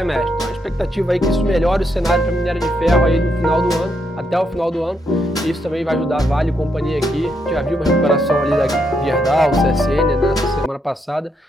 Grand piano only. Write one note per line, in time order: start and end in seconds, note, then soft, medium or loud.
0.00 1.23 D#3 soft
0.00 1.23 F3 soft
0.00 1.24 A#3 soft
0.00 1.24 D4 soft
0.00 0.16 A#4 medium
0.00 1.25 C5 medium
0.16 0.93 A#4 medium
1.21 2.87 G3 soft
1.21 2.87 G#3 soft
1.21 2.89 C4 soft
1.26 2.89 D#4 medium
2.09 2.61 C5 medium
2.62 2.88 A#4 medium
2.84 4.50 F3 soft
2.88 4.54 B2 soft
2.88 4.52 G#3 soft
2.92 4.55 D4 soft
2.92 3.43 C5 medium
3.44 4.21 A#4 medium
5.06 7.84 F3 soft
5.06 7.84 G3 soft
5.06 5.88 A#3 soft
5.11 7.85 D4 soft
5.90 7.84 A#3 soft
5.90 7.85 C4 soft
5.90 6.57 D#4 soft
6.59 6.85 D#4 soft
6.81 7.09 F4 soft
7.02 7.40 G4 soft
7.24 7.58 A#4 soft
7.46 7.70 C5 soft
7.66 7.94 D5 soft
7.86 9.50 F3 soft
7.86 9.50 G#3 soft
7.86 9.53 C4 soft
7.86 9.51 D4 medium
7.86 8.14 C5 medium
8.09 8.38 C#5 medium
8.30 8.48 D5 medium
8.51 8.66 D#5 medium
8.73 8.97 F5 medium
8.92 9.21 G#4 medium
9.13 9.32 C5 medium
9.38 9.51 F5 medium
9.51 10.66 F3 soft
9.51 10.66 G#3 soft
9.51 10.66 B3 soft
9.51 10.66 D4 medium
9.58 9.82 G5 medium
9.79 10.07 D5 medium
9.98 10.16 B4 medium
10.22 10.36 G4 medium
10.43 10.66 G#4 medium